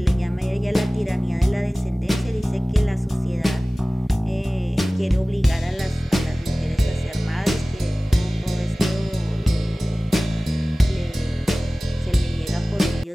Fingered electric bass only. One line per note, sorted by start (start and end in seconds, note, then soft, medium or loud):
0.08 0.39 B1 medium
0.41 0.72 B1 medium
0.75 1.06 B1 medium
1.09 1.40 B1 medium
1.42 1.73 B1 medium
1.75 2.06 B1 medium
2.09 2.40 B1 medium
2.43 2.74 B1 medium
2.76 3.07 B1 medium
3.10 3.41 B1 medium
3.45 3.75 B1 medium
3.79 4.09 B1 medium
4.10 4.41 A1 medium
4.45 4.75 B1 medium
4.80 5.09 F#2 medium
5.11 5.42 B1 medium
5.45 5.72 E1 medium
5.79 6.05 E1 medium
6.13 6.39 E1 medium
6.47 6.73 E1 medium
6.79 7.06 E1 medium
7.15 7.41 A1 medium
7.47 7.74 E1 medium
7.80 8.07 G#1 medium
8.13 8.40 A1 medium
8.46 8.73 A1 medium
8.79 9.07 A1 medium
9.13 9.40 A1 medium
9.47 9.74 A1 medium
9.81 10.08 A1 medium
10.14 10.41 A1 medium
10.46 10.74 D#2 medium
10.80 11.08 E1 medium
11.15 11.42 E1 medium
11.48 11.75 E1 medium
11.82 12.09 E1 medium
12.15 12.42 E1 medium
12.49 12.76 A1 medium
12.83 13.03 E1 medium